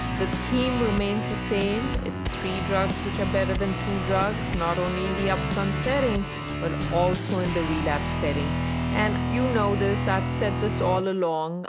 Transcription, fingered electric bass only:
0.00 A1
0.34 B1
0.66 A1
0.97 B2
1.31 B1
1.62 F#1
1.94 F#2
2.26 E1
2.59 E1
2.91 E1
3.24 E1
3.55 B1
3.89 E1
4.21 A1
4.53 D2
4.87 D2
5.19 C2
5.52 D2
5.84 C2
6.16 D3
6.49 D2
6.82 A1
7.13 A2
7.46 E1

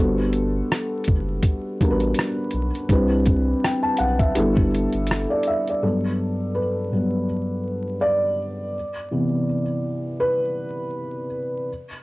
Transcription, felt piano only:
Already playing: G3 B3 D4 C5
0.00 F#4 A4
1.80 G3 B3 D4 F#4 A#4
1.91 B4
2.89 G3 C4 D4 E4 B4
3.64 G5
3.83 A5
3.98 F#5
4.19 E5
4.35 G3 B3 D4 E4 A4
5.30 D5
5.47 E5
5.69 D5
5.82 G2 F#3 B3 A4
6.55 B4
6.92 G2 F#3 B3
8.01 D5
9.11 C3 E3 B3
10.20 B4

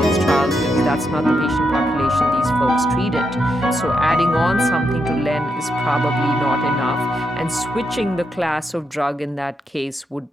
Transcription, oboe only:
1.24 A#4
1.48 B4
1.72 C#5
1.96 D#5
2.45 B4
3.14 A#4
3.40 B4
3.63 C#5
3.80 E5
3.86 D#5
4.33 G4
5.30 B4

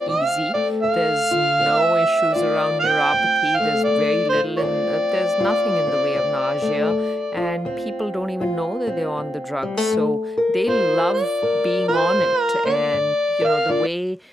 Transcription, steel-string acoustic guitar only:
Already playing: C4 F4
0.08 D2
0.55 A3
0.84 D2
1.31 F4
1.60 D2 C4
2.35 D2 F4
2.84 C4
3.13 D2
3.60 A3
3.87 D2
4.35 F4
4.63 D2 C4
5.40 D2 F4
5.87 C4
6.15 D2
6.62 A3
6.90 D2
7.37 F4
7.65 D2 C4
8.40 D2 F4
8.87 C4
9.17 D2
9.63 G3
9.77 A3
9.92 G2
10.38 A#4
10.67 G2 F4
11.42 G2 A#4
11.89 F4
12.19 G2
12.65 A#3
12.93 G2
13.41 A#4
13.68 G2 F4

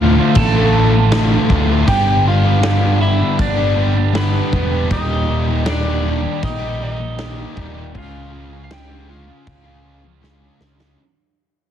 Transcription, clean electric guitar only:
Already playing: F4 F5
0.37 A4 A5
1.88 G4 G5
2.27 F4 F5
3.01 E4 E5
3.41 D4 D5
4.15 B3 B4
4.92 D#4 D#5
5.68 D4 D5
6.43 D#4 D#5
6.82 D#4 D#5
7.61 D5
7.97 F4 F5
8.64 F5
8.71 G4 G5
9.10 F4 F5

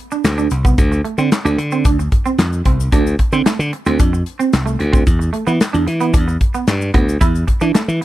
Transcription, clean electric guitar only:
0.12 D4
0.38 D4
0.52 muted clean electric guitar stroke
0.65 B3
0.92 muted clean electric guitar stroke
1.05 A3
1.19 C4
1.45 D4
1.59 muted clean electric guitar stroke
1.72 C4
1.86 D4
1.99 muted clean electric guitar stroke
2.26 C4
2.66 C4
2.93 D4
3.20 muted clean electric guitar stroke
3.33 C4
3.46 A3
3.73 muted clean electric guitar stroke
3.86 C4
4.00 D4
4.13 muted clean electric guitar stroke
4.39 C4
4.66 A3
4.79 muted clean electric guitar stroke
4.93 C4
5.19 muted clean electric guitar stroke
5.33 A3
5.47 B3
5.73 D4
5.87 muted clean electric guitar stroke
6.01 B3
6.14 D4
6.28 muted clean electric guitar stroke
6.54 B3
6.94 B3
7.21 E4
7.48 muted clean electric guitar stroke
7.61 D4
7.75 A3
8.01 muted clean electric guitar stroke

